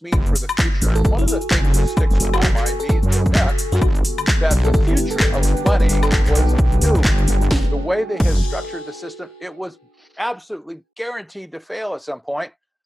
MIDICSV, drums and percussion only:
0, 0, Header, 1, 2, 480
1, 0, Start_track
1, 0, Key_signature, 3, "minor"
1, 0, Tempo, 461538
1, 129, Time_signature, 4, 2, 24, 8
1, 11369, End_track
2, 0, Start_track
2, 0, Title_t, "Drums"
2, 129, Note_on_c, 9, 76, 65
2, 130, Note_on_c, 9, 36, 117
2, 130, Note_on_c, 9, 82, 47
2, 233, Note_off_c, 9, 76, 0
2, 234, Note_off_c, 9, 36, 0
2, 234, Note_off_c, 9, 82, 0
2, 272, Note_on_c, 9, 82, 33
2, 370, Note_off_c, 9, 82, 0
2, 370, Note_on_c, 9, 46, 101
2, 370, Note_on_c, 9, 82, 82
2, 474, Note_off_c, 9, 46, 0
2, 474, Note_off_c, 9, 82, 0
2, 511, Note_on_c, 9, 76, 78
2, 512, Note_on_c, 9, 82, 34
2, 609, Note_on_c, 9, 36, 112
2, 609, Note_on_c, 9, 39, 127
2, 610, Note_off_c, 9, 82, 0
2, 610, Note_on_c, 9, 82, 47
2, 615, Note_off_c, 9, 76, 0
2, 713, Note_off_c, 9, 36, 0
2, 713, Note_off_c, 9, 39, 0
2, 714, Note_off_c, 9, 82, 0
2, 850, Note_on_c, 9, 46, 93
2, 850, Note_on_c, 9, 82, 80
2, 954, Note_off_c, 9, 46, 0
2, 954, Note_off_c, 9, 82, 0
2, 992, Note_on_c, 9, 82, 35
2, 1089, Note_on_c, 9, 36, 118
2, 1090, Note_off_c, 9, 82, 0
2, 1090, Note_on_c, 9, 82, 46
2, 1193, Note_off_c, 9, 36, 0
2, 1194, Note_off_c, 9, 82, 0
2, 1232, Note_on_c, 9, 82, 33
2, 1329, Note_off_c, 9, 82, 0
2, 1329, Note_on_c, 9, 46, 107
2, 1329, Note_on_c, 9, 82, 83
2, 1433, Note_off_c, 9, 46, 0
2, 1433, Note_off_c, 9, 82, 0
2, 1471, Note_on_c, 9, 82, 35
2, 1569, Note_off_c, 9, 82, 0
2, 1569, Note_on_c, 9, 36, 118
2, 1569, Note_on_c, 9, 39, 127
2, 1569, Note_on_c, 9, 82, 47
2, 1673, Note_off_c, 9, 36, 0
2, 1673, Note_off_c, 9, 39, 0
2, 1673, Note_off_c, 9, 82, 0
2, 1711, Note_on_c, 9, 82, 33
2, 1809, Note_off_c, 9, 82, 0
2, 1809, Note_on_c, 9, 46, 92
2, 1809, Note_on_c, 9, 82, 82
2, 1913, Note_off_c, 9, 46, 0
2, 1913, Note_off_c, 9, 82, 0
2, 1951, Note_on_c, 9, 82, 37
2, 2049, Note_off_c, 9, 82, 0
2, 2049, Note_on_c, 9, 36, 119
2, 2049, Note_on_c, 9, 76, 64
2, 2049, Note_on_c, 9, 82, 46
2, 2153, Note_off_c, 9, 36, 0
2, 2153, Note_off_c, 9, 76, 0
2, 2153, Note_off_c, 9, 82, 0
2, 2191, Note_on_c, 9, 82, 32
2, 2289, Note_off_c, 9, 82, 0
2, 2289, Note_on_c, 9, 46, 108
2, 2289, Note_on_c, 9, 82, 78
2, 2393, Note_off_c, 9, 46, 0
2, 2393, Note_off_c, 9, 82, 0
2, 2430, Note_on_c, 9, 76, 81
2, 2430, Note_on_c, 9, 82, 34
2, 2528, Note_on_c, 9, 39, 125
2, 2529, Note_off_c, 9, 82, 0
2, 2529, Note_on_c, 9, 36, 121
2, 2529, Note_on_c, 9, 82, 45
2, 2534, Note_off_c, 9, 76, 0
2, 2632, Note_off_c, 9, 39, 0
2, 2633, Note_off_c, 9, 36, 0
2, 2633, Note_off_c, 9, 82, 0
2, 2670, Note_on_c, 9, 39, 39
2, 2671, Note_on_c, 9, 82, 31
2, 2768, Note_off_c, 9, 82, 0
2, 2768, Note_on_c, 9, 46, 96
2, 2768, Note_on_c, 9, 82, 79
2, 2774, Note_off_c, 9, 39, 0
2, 2872, Note_off_c, 9, 46, 0
2, 2872, Note_off_c, 9, 82, 0
2, 2910, Note_on_c, 9, 82, 35
2, 3009, Note_off_c, 9, 82, 0
2, 3009, Note_on_c, 9, 36, 122
2, 3009, Note_on_c, 9, 82, 46
2, 3113, Note_off_c, 9, 36, 0
2, 3113, Note_off_c, 9, 82, 0
2, 3151, Note_on_c, 9, 82, 33
2, 3248, Note_off_c, 9, 82, 0
2, 3248, Note_on_c, 9, 46, 112
2, 3248, Note_on_c, 9, 82, 80
2, 3352, Note_off_c, 9, 46, 0
2, 3352, Note_off_c, 9, 82, 0
2, 3390, Note_on_c, 9, 36, 63
2, 3390, Note_on_c, 9, 82, 34
2, 3488, Note_off_c, 9, 36, 0
2, 3488, Note_off_c, 9, 82, 0
2, 3488, Note_on_c, 9, 36, 126
2, 3488, Note_on_c, 9, 39, 127
2, 3488, Note_on_c, 9, 82, 47
2, 3592, Note_off_c, 9, 36, 0
2, 3592, Note_off_c, 9, 39, 0
2, 3592, Note_off_c, 9, 82, 0
2, 3630, Note_on_c, 9, 82, 33
2, 3729, Note_off_c, 9, 82, 0
2, 3729, Note_on_c, 9, 46, 94
2, 3729, Note_on_c, 9, 82, 83
2, 3833, Note_off_c, 9, 46, 0
2, 3833, Note_off_c, 9, 82, 0
2, 3871, Note_on_c, 9, 82, 35
2, 3968, Note_on_c, 9, 36, 124
2, 3968, Note_on_c, 9, 76, 66
2, 3969, Note_off_c, 9, 82, 0
2, 3969, Note_on_c, 9, 82, 44
2, 4072, Note_off_c, 9, 36, 0
2, 4072, Note_off_c, 9, 76, 0
2, 4073, Note_off_c, 9, 82, 0
2, 4111, Note_on_c, 9, 82, 30
2, 4209, Note_off_c, 9, 82, 0
2, 4209, Note_on_c, 9, 46, 114
2, 4209, Note_on_c, 9, 82, 76
2, 4313, Note_off_c, 9, 46, 0
2, 4313, Note_off_c, 9, 82, 0
2, 4350, Note_on_c, 9, 76, 77
2, 4351, Note_on_c, 9, 82, 31
2, 4448, Note_on_c, 9, 36, 126
2, 4448, Note_on_c, 9, 39, 124
2, 4449, Note_off_c, 9, 82, 0
2, 4449, Note_on_c, 9, 82, 45
2, 4454, Note_off_c, 9, 76, 0
2, 4552, Note_off_c, 9, 36, 0
2, 4552, Note_off_c, 9, 39, 0
2, 4553, Note_off_c, 9, 82, 0
2, 4688, Note_on_c, 9, 46, 97
2, 4689, Note_on_c, 9, 82, 78
2, 4792, Note_off_c, 9, 46, 0
2, 4793, Note_off_c, 9, 82, 0
2, 4830, Note_on_c, 9, 82, 34
2, 4928, Note_on_c, 9, 36, 127
2, 4929, Note_off_c, 9, 82, 0
2, 4929, Note_on_c, 9, 82, 44
2, 5032, Note_off_c, 9, 36, 0
2, 5033, Note_off_c, 9, 82, 0
2, 5071, Note_on_c, 9, 82, 32
2, 5168, Note_off_c, 9, 82, 0
2, 5168, Note_on_c, 9, 46, 110
2, 5168, Note_on_c, 9, 82, 80
2, 5272, Note_off_c, 9, 46, 0
2, 5272, Note_off_c, 9, 82, 0
2, 5310, Note_on_c, 9, 82, 34
2, 5407, Note_on_c, 9, 39, 124
2, 5408, Note_off_c, 9, 82, 0
2, 5408, Note_on_c, 9, 36, 124
2, 5408, Note_on_c, 9, 82, 45
2, 5511, Note_off_c, 9, 39, 0
2, 5512, Note_off_c, 9, 36, 0
2, 5512, Note_off_c, 9, 82, 0
2, 5550, Note_on_c, 9, 82, 32
2, 5648, Note_off_c, 9, 82, 0
2, 5648, Note_on_c, 9, 46, 101
2, 5648, Note_on_c, 9, 82, 79
2, 5752, Note_off_c, 9, 46, 0
2, 5752, Note_off_c, 9, 82, 0
2, 5790, Note_on_c, 9, 82, 33
2, 5888, Note_off_c, 9, 82, 0
2, 5888, Note_on_c, 9, 36, 123
2, 5888, Note_on_c, 9, 76, 65
2, 5888, Note_on_c, 9, 82, 44
2, 5992, Note_off_c, 9, 36, 0
2, 5992, Note_off_c, 9, 76, 0
2, 5992, Note_off_c, 9, 82, 0
2, 6029, Note_on_c, 9, 82, 30
2, 6128, Note_off_c, 9, 82, 0
2, 6128, Note_on_c, 9, 46, 110
2, 6128, Note_on_c, 9, 82, 76
2, 6232, Note_off_c, 9, 46, 0
2, 6232, Note_off_c, 9, 82, 0
2, 6269, Note_on_c, 9, 76, 79
2, 6270, Note_on_c, 9, 82, 32
2, 6368, Note_off_c, 9, 82, 0
2, 6368, Note_on_c, 9, 36, 121
2, 6368, Note_on_c, 9, 39, 120
2, 6368, Note_on_c, 9, 82, 45
2, 6373, Note_off_c, 9, 76, 0
2, 6472, Note_off_c, 9, 36, 0
2, 6472, Note_off_c, 9, 39, 0
2, 6472, Note_off_c, 9, 82, 0
2, 6509, Note_on_c, 9, 39, 36
2, 6510, Note_on_c, 9, 82, 30
2, 6608, Note_off_c, 9, 82, 0
2, 6608, Note_on_c, 9, 46, 99
2, 6608, Note_on_c, 9, 82, 76
2, 6613, Note_off_c, 9, 39, 0
2, 6712, Note_off_c, 9, 46, 0
2, 6712, Note_off_c, 9, 82, 0
2, 6750, Note_on_c, 9, 82, 32
2, 6848, Note_on_c, 9, 36, 127
2, 6849, Note_off_c, 9, 82, 0
2, 6849, Note_on_c, 9, 82, 44
2, 6952, Note_off_c, 9, 36, 0
2, 6953, Note_off_c, 9, 82, 0
2, 6990, Note_on_c, 9, 82, 31
2, 7088, Note_off_c, 9, 82, 0
2, 7088, Note_on_c, 9, 46, 111
2, 7088, Note_on_c, 9, 82, 76
2, 7192, Note_off_c, 9, 46, 0
2, 7192, Note_off_c, 9, 82, 0
2, 7230, Note_on_c, 9, 36, 65
2, 7231, Note_on_c, 9, 82, 34
2, 7329, Note_off_c, 9, 36, 0
2, 7329, Note_off_c, 9, 82, 0
2, 7329, Note_on_c, 9, 36, 124
2, 7329, Note_on_c, 9, 39, 121
2, 7329, Note_on_c, 9, 82, 43
2, 7433, Note_off_c, 9, 36, 0
2, 7433, Note_off_c, 9, 39, 0
2, 7433, Note_off_c, 9, 82, 0
2, 7471, Note_on_c, 9, 82, 31
2, 7568, Note_on_c, 9, 46, 98
2, 7569, Note_off_c, 9, 82, 0
2, 7569, Note_on_c, 9, 82, 79
2, 7672, Note_off_c, 9, 46, 0
2, 7673, Note_off_c, 9, 82, 0
2, 7710, Note_on_c, 9, 82, 33
2, 7808, Note_on_c, 9, 38, 91
2, 7809, Note_on_c, 9, 36, 114
2, 7814, Note_off_c, 9, 82, 0
2, 7912, Note_off_c, 9, 38, 0
2, 7913, Note_off_c, 9, 36, 0
2, 8528, Note_on_c, 9, 49, 88
2, 8529, Note_on_c, 9, 36, 114
2, 8632, Note_off_c, 9, 49, 0
2, 8633, Note_off_c, 9, 36, 0
2, 11369, End_track
0, 0, End_of_file